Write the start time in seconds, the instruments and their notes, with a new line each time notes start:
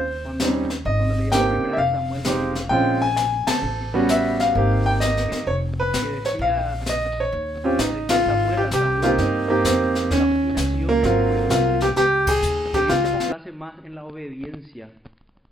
Already playing: upright bass D#2, grand piano C5
0.40 grand piano G3 C4 C#4 D#4, snare, hi-hat pedal
0.70 snare
0.85 upright bass G#1, grand piano D#5, brush sweep
1.32 grand piano A#3 C4 D#4 G4 G5, snare, hi-hat pedal
1.73 upright bass F1, grand piano E5
1.78 grand piano F5, brush sweep
2.25 grand piano G#3 C4 D#4 G4, snare, hi-hat pedal
2.55 snare
2.69 upright bass A#1, grand piano G#3 C4 C#4 F4 G5, brush sweep
3.02 grand piano G#5
3.17 grand piano G#5, snare, hi-hat pedal
3.47 grand piano A5, muted upright bass stroke, snare, ride
3.62 upright bass A1, brush sweep
3.94 grand piano G3 B3 C#4 F#4
4.09 grand piano E5, snare, hi-hat pedal
4.40 grand piano F5, snare
4.55 upright bass G#1, grand piano A#3 C4 D#4 G4, brush sweep
4.86 grand piano G5
5.00 grand piano D#5, snare, hi-hat pedal
5.17 snare
5.31 muted upright bass stroke, snare
5.47 upright bass F1, grand piano C#5, brush sweep
5.80 grand piano B4
5.93 upright bass A1, snare, hi-hat pedal
6.25 grand piano C#5, snare
6.39 upright bass A#1, grand piano F5, brush sweep
6.86 grand piano D#5, snare, hi-hat pedal
7.20 grand piano C#5
7.32 upright bass D#2, brush sweep
7.64 grand piano C4 C#4 F4 G4
7.79 upright bass A1, grand piano D#4, snare, hi-hat pedal
8.09 grand piano F4, snare, ride
8.25 upright bass G#1, brush sweep
8.57 grand piano G4
8.71 upright bass C2, grand piano G4, snare, hi-hat pedal
9.02 grand piano A#3 C4 D#4 F4 G4, snare
9.18 upright bass G2, grand piano D#4, brush sweep, snare
9.48 grand piano A#3 C4 D#4 G4
9.64 upright bass F2, grand piano C4, snare, hi-hat pedal
9.95 snare
10.10 upright bass D#2, grand piano C#4, brush sweep, snare
10.57 upright bass C#2, snare, hi-hat pedal
10.89 grand piano A#3
11.03 upright bass G#1, grand piano F#3 A#3 C4 F4, brush sweep, snare
11.49 upright bass C2, grand piano F4, snare, hi-hat pedal
11.81 grand piano G4, snare
11.96 upright bass C#2, grand piano G4, brush sweep, snare
12.27 grand piano G#4, kick, ride
12.42 upright bass D#2, hi-hat pedal
12.74 grand piano G4, kick, snare
12.88 upright bass C#2, grand piano F4, brush sweep, snare
13.05 snare
13.19 muted upright bass stroke, snare